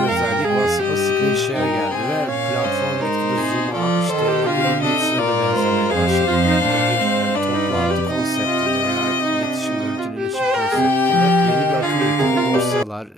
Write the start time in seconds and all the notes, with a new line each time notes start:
Already playing: G#2 G5
0.08 F2 A#4 F5
0.16 G5
0.25 G2 F5
0.32 G5
0.41 G#4 F5
0.46 G#2 G5
0.58 F5
0.64 F2
0.80 G2 G4 D#5
1.18 G#2
1.36 A#2
1.54 G2 D#4 A#4 G5
1.63 G#5
1.71 G5
1.80 G#5
1.87 G5
1.91 C3 C4 G#4
1.95 G#5
2.03 G5
2.28 A#2 C#4 C#5 F5
2.64 G2 C5 D#5
3.01 G#2 D#4 A#4 C5
3.37 C3 G#4
3.73 F3 F4 A4 D5
4.10 D#3 A4 C5
4.28 G4
4.46 D3 F4 G4 F5
4.64 C4
4.82 C3 D4 A4 D#5
5.01 D#4
5.18 A#2 F4 A#4 D5
5.55 G#2 C5
5.91 F2 G#4 C5 F5
6.09 G4
6.27 F2 F4
6.45 D#4
6.63 A#2 D4
6.99 G#2 C4
7.35 G2 D4 B4 D5
7.54 D#4
7.72 F2 F4
7.91 G4
8.09 C3 D#4 D#5
8.47 F4
8.66 G4
8.86 F4
9.23 D#4
9.42 D4
9.61 D#4
9.98 F4
10.17 G4
10.35 G4 C5 G5
10.54 A#4
10.72 C3 G#4
10.92 G4
11.10 F3
11.47 D#3
11.82 D3 F4 G#4 F5
12.00 G4
12.18 C3 G#4 A#4
12.36 F4
12.54 B2 G4 B4 D5
12.71 G#4